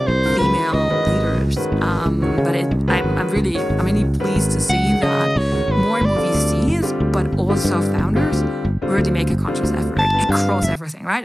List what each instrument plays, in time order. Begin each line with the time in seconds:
0.07 fretless electric bass C2, soprano saxophone C5
0.25 grand piano D3 G3 C4 F4 A#4
0.38 fretless electric bass C#2, grand piano D#3 G#3 C#4 F#4 B4, soprano saxophone B4
0.73 fretless electric bass C#2, soprano saxophone D#5
0.90 grand piano D#3 G#3 C#4 F#4 B4, muted fretless electric bass stroke
1.07 fretless electric bass G#1
1.40 fretless electric bass C#2
1.56 grand piano D#3 G#3 C#4 F#4 B4
1.72 fretless electric bass G#1
2.06 fretless electric bass C#2
2.22 grand piano D#3 G#3 C#4 F#4 C#5
2.38 fretless electric bass C#3
2.71 fretless electric bass C#2
2.88 grand piano D#3 G#3 C#4 F#4 B4
3.04 fretless electric bass G#1
3.36 fretless electric bass C#2
3.54 grand piano D#3 G#3 C#4 F#4 C#5, muted fretless electric bass stroke
3.70 fretless electric bass G#1
4.03 fretless electric bass C#2
4.20 grand piano D#3 G#3 C#4 F#4 B4
4.36 fretless electric bass G#1
4.69 fretless electric bass C#2, soprano saxophone F#5
4.85 grand piano D#3 G#3 C#4 F#4 G#4
5.02 fretless electric bass C#3, soprano saxophone D#5
5.36 fretless electric bass C#2, soprano saxophone C#5
5.52 grand piano D#3 G#3 C#4 F#4 C#5
5.68 fretless electric bass G#1, soprano saxophone B4
6.01 fretless electric bass G1, soprano saxophone D5
6.16 grand piano D3 G3 C4 F4 A4
6.34 fretless electric bass D2
6.68 fretless electric bass G1
6.82 grand piano D3 G3 C4 F4 G4
7.00 fretless electric bass D2
7.32 fretless electric bass G1
7.49 grand piano D3 G3 C4 F4 G4
7.64 fretless electric bass G2
7.98 fretless electric bass G1
8.15 grand piano D3 G3 C4 F4 G4
8.32 fretless electric bass D2
8.65 fretless electric bass G1
8.82 grand piano D3 G3 C4 F4 C5, muted fretless electric bass stroke
8.98 fretless electric bass D2
9.30 fretless electric bass G1
9.48 grand piano D3 G3 C4 F4 C5
9.63 fretless electric bass D2
9.97 fretless electric bass G1, soprano saxophone A5
10.13 grand piano D3 G3 C4 F4 B4
10.29 fretless electric bass G2, soprano saxophone F5
10.62 fretless electric bass G1, soprano saxophone E5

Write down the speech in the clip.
female leaders. Um, but it I'm, I'm really i'm really pleased to see that more and more vcs but also founders really make a conscious effort across everything, right?